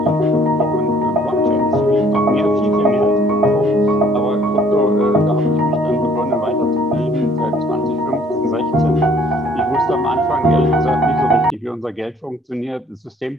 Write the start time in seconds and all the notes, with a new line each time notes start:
Already playing: A#5
0.06 D#3 D#5
0.19 D#4 F#4
0.33 A#3
0.46 A#5
0.60 D#4 D#5
0.73 F#4
0.88 A#3
1.01 A#5
1.16 D#5
1.32 F#4
1.37 D#4
1.45 A#3
1.59 A#5
1.73 C#3 D#5
1.86 G#4
1.90 D#4
1.99 G#3
2.15 C#6
2.27 D#4 D#5
2.43 G#4
2.58 G#3
2.73 C#6
2.85 D#5
3.00 G#4
3.04 D#4
3.15 G#3
3.29 C#6
3.43 C#3 D#5
3.59 G#4
3.64 D#4
3.73 G#3
3.88 C#6
4.01 D#4 D#5
4.15 G#4
4.30 G#3
4.43 C#6
4.58 D#5
4.71 G#4
4.77 D#4
4.86 G#3
5.01 C#6
5.15 D#3 D#5
5.31 D#4 F#4
5.44 A#3
5.59 A#5
5.73 D#4 D#5
5.88 F#4
6.02 A#3
6.15 A#5
6.32 D#5
6.46 F#4
6.53 D#4
6.61 A#3
6.76 A#5
6.91 D#3 D#5
7.07 F#4
7.12 D#4
7.21 A#3
7.38 A#5
7.53 D#4 D#5
7.68 F#4
7.83 A#3
7.98 A#5
8.13 D#5
8.30 F#4
8.35 D#4
8.44 A#3
8.59 A#5
8.72 D#2 D#3 F5
8.88 F#4
9.02 F#5
9.17 G#5
9.31 F#5
9.45 G#5
9.59 F#5
9.74 A#5
9.88 F#4
10.04 A#5
10.17 F5
10.30 A#5
10.43 D#2 D#3 F5
10.58 F#4
10.73 F#5
10.88 G#5
11.02 F#5
11.18 G#5
11.30 F#5
11.44 A#5